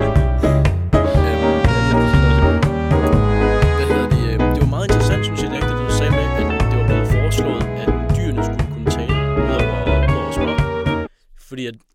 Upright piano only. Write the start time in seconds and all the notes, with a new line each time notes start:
0.42 G#3 C#4 E4 G#4 D#5
0.93 G#3 C#4 E4 G#4 D#5
1.03 G#3 C#4 E4 G#4 C#5
1.15 D#3
1.42 A#3 C#4 D#4 G4 A#4
1.92 A#3 C#4 D#4 G4 A#4
2.41 A#3 C#4 D#4 G4 A#4
2.91 A#3 C#4 D#4 G4 A#4
3.02 A#3 C#4 D#4 G4 C#5
3.13 G#2
3.40 G#3 B3 D#4 G#4 B4
3.89 G#3 B3 D#4 G#4 B4
4.39 G#3 B3 D#4 G#4 B4
4.89 G#3 B3 D#4 G#4 B4
4.99 G#3 B3 D#4 G#4 B4
5.10 G#2
5.37 G#3 B3 D#4 G#4
5.49 G#3 B3 D#4 A#4
5.88 G#3 B3 D#4 G#4
6.10 B2
6.37 A3 C#4 D#4 G#4
6.88 A3 C#4 D#4 B4
7.09 G#2
7.37 G#3 B3 E4 G#4
7.48 G#3 B3 E4 G#4
7.87 G#3 B3 E4 G#4
8.36 G#3 B3 E4 A#4
8.86 G#3 B3 E4 G#4
9.08 C#3
9.36 G#3 C#4 E4 G#4
9.47 G#3 C#4 E4 G4
9.86 G#3 C#4 E4 A#4
10.08 D#3
10.36 A#3 C#4 D#4 G4
10.86 A#3 C#4 D#4 A#4